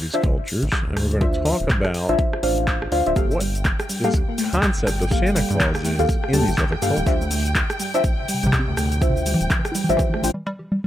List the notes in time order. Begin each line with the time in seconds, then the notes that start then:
0.14 D4 F4 C5 E5, closed hi-hat
0.23 A1, kick, closed hi-hat
0.48 open hi-hat
0.62 A1, closed hi-hat
0.72 kick, cross-stick, clap, closed hi-hat
0.87 D2
0.97 D2, cross-stick, open hi-hat
1.11 closed hi-hat
1.21 D4 F4 C5 E5, kick, closed hi-hat
1.45 open hi-hat
1.60 D1, closed hi-hat
1.70 kick, clap, closed hi-hat
1.85 cross-stick, closed hi-hat
1.94 open hi-hat
2.09 A1 D4 F4 C5 E5, closed hi-hat
2.19 kick, closed hi-hat
2.33 cross-stick
2.43 A1 D4 F4 C5 F5, open hi-hat
2.58 closed hi-hat
2.67 kick, clap, closed hi-hat
2.82 cross-stick
2.92 D2 D4 F4 C5 F5, open hi-hat
3.06 D1 D4 F4 C5 E5, closed hi-hat
3.16 G1 A#3 G4 A4 F5 G5, kick, closed hi-hat, cabasa
3.31 cabasa
3.40 G3, open hi-hat, cabasa
3.55 closed hi-hat, cabasa
3.65 kick, clap, closed hi-hat, cabasa
3.80 cross-stick, closed hi-hat, cabasa
3.89 G3, open hi-hat, cabasa
4.04 G3 A#3 G4 A4 F5, closed hi-hat, cabasa
4.14 D2 G4, kick, closed hi-hat, cabasa
4.28 A#3
4.38 A3, open hi-hat, cabasa
4.53 D2, closed hi-hat, cabasa
4.63 kick, cross-stick, clap, closed hi-hat, cabasa
4.77 G1
4.87 G1 G3, cross-stick, open hi-hat, cabasa
5.02 closed hi-hat, cabasa
5.11 A#3 G4 A4 F5, kick, closed hi-hat, cabasa
5.26 cabasa
5.36 G3, open hi-hat, cabasa
5.50 G2 G3, closed hi-hat, cabasa
5.60 G4, kick, clap, closed hi-hat, cabasa
5.75 A#3, cross-stick, closed hi-hat, cabasa
5.85 A3, open hi-hat, cabasa
5.99 D2 A#3 G4 A4 F5, closed hi-hat, cabasa
6.09 kick, closed hi-hat, cabasa
6.24 cross-stick
6.33 D2 G3 A#3 G4 A4 A5, open hi-hat, cabasa
6.48 G1, closed hi-hat, cabasa
6.58 kick, clap, closed hi-hat, cabasa
6.72 cross-stick
6.82 G2 G3 A#3 G4 A4 F5, open hi-hat, cabasa
6.97 D1 G3, closed hi-hat, cabasa
7.06 D2 D4 F4 G4 C5 E5, kick, closed hi-hat, cabasa
7.21 A3, cabasa
7.31 A3, open hi-hat, cabasa
7.45 closed hi-hat, cabasa
7.55 kick, clap, closed hi-hat, cabasa
7.70 cross-stick, closed hi-hat, cabasa
7.80 G3, open hi-hat, cabasa
7.94 D4 F4 C5 E5, closed hi-hat, cabasa
8.04 A1, kick, closed hi-hat, cabasa
8.28 G3, open hi-hat, cabasa
8.43 A1 G3, closed hi-hat, cabasa
8.53 G4, kick, cross-stick, clap, closed hi-hat, cabasa
8.67 D2 A3
8.77 D2 A3, cross-stick, open hi-hat, cabasa
8.92 closed hi-hat, cabasa
9.01 D4 F4 C5 E5, kick, closed hi-hat, cabasa
9.17 cabasa
9.26 G3, open hi-hat, cabasa
9.41 D1, closed hi-hat, cabasa
9.50 kick, clap, closed hi-hat, cabasa
9.65 cross-stick, closed hi-hat, cabasa
9.75 G3, open hi-hat, cabasa
9.89 A1 G3 D4 F4 C5 E5, closed hi-hat, cabasa
9.99 G4, kick, closed hi-hat, cabasa
10.14 A3, cross-stick
10.23 A1 A3 D4 F4 C5 G5, open hi-hat, cabasa